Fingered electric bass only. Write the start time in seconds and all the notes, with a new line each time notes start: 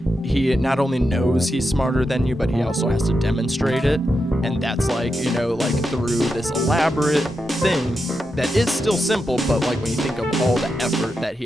0.06 A1
0.30 C2
0.53 C2
0.64 C3
1.01 C2
1.12 F2
1.72 F1
1.95 A#1
2.19 A#1
2.42 A#1
2.53 A#2
2.90 A1
3.00 A1
3.61 A2
3.84 A1
4.08 C2
4.31 C2
4.42 C3
4.79 C2
4.89 F2
5.49 F1
5.73 A#1
5.96 A#1
6.20 A#1
6.31 A#2
6.67 A1
6.78 A1
7.38 A2
7.62 A1
7.86 C2
8.09 C2
8.20 C3
8.56 C2
8.67 F2
9.27 F1
9.51 A#1
9.75 A#1
9.98 A#1
10.09 A#2
10.45 A1
10.56 A1
11.17 A2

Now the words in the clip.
he not only knows he's smarter than you, but he also has to demonstrate it. And that's like, you know, like through this elaborate thing that is still simple, but like when you think of all the effort that he